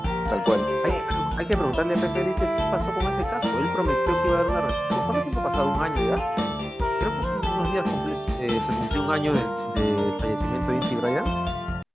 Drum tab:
CC |--------------|--------------|--------------|--------------|
HH |x-x-x-x-x-x-x-|x-x-x-x-x-x-x-|x-x-x-x-x-x-x-|x-x-x-x-x-x-x-|
SD |--o-o---------|----o-----o-o-|----o---------|----o-o-------|
BD |o-o-----o-o-o-|o-o-----o-o-o-|o-o-----o-o-o-|o-o-----o-o-o-|

CC |--------------|--------------|x-------------|--------------|
HH |x-x-x-x-x-x-x-|x-x-x-x-------|--x-x-x-x-x-x-|x-x-x-x-x-x-x-|
SD |----o-o-------|----o---o-oooo|----o-o-------|--o-o-o-o-o---|
BD |o-o-----o-o-o-|o-o-----o-----|o-------o---o-|o-o-----o-o-o-|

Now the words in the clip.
Tal cual. Hay, que, preguntarle a Pepe dice, ¿qué pasó con ese caso? Él prometió que iba a dar una respuesta. ¿Cuánto tiempo ha pasado? ¿Un año ya? Creo que hace unos días eh, se cumplió un año del, fallecimiento de Inti Brian.